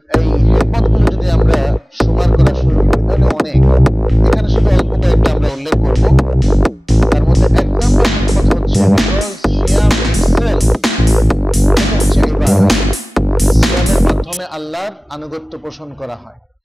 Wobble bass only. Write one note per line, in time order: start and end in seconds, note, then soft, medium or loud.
0.14 0.36 A1 medium
0.37 0.72 A1 loud
0.75 0.96 A1 medium
0.98 1.29 A1 loud
1.30 1.52 A1 loud
1.54 1.75 A1 loud
2.00 2.22 A1 medium
2.23 2.35 A1 loud
2.37 2.68 C2 medium
2.70 2.92 G1 loud
2.93 3.15 A1 medium
3.16 3.28 B1 medium
3.54 3.85 C2 loud
3.86 4.08 A1 medium
4.09 4.44 A1 loud
4.47 4.68 A1 medium
4.70 5.01 A1 loud
5.02 5.24 A1 loud
5.26 5.48 A1 loud
5.72 5.94 A1 medium
5.95 6.07 A1 medium
6.09 6.41 C2 loud
6.42 6.64 G1 loud
6.89 7.24 A1 loud
7.26 7.34 B1 loud
7.35 7.47 A1 medium
7.49 7.57 A1 medium
7.58 7.80 G1 medium
7.82 8.17 G1 loud
8.19 8.40 G1 loud
8.42 8.73 G1 loud
8.75 8.96 G2 loud
8.98 9.20 G1 medium
9.44 9.66 G1 loud
9.68 9.79 G1 loud
9.82 10.13 A1 medium
10.14 10.36 F1 medium
10.37 10.59 G1 loud
10.61 10.72 A1 medium
10.98 11.29 A1 loud
11.30 11.52 G1 medium
11.54 11.89 G1 loud
11.91 12.12 G1 loud
12.14 12.45 G1 loud
12.47 12.68 G2 loud
12.70 12.92 G1 medium
13.16 13.38 G1 loud
13.40 13.51 G1 medium
13.54 13.85 A1 medium
13.86 14.08 F1 medium
14.09 14.21 G1 medium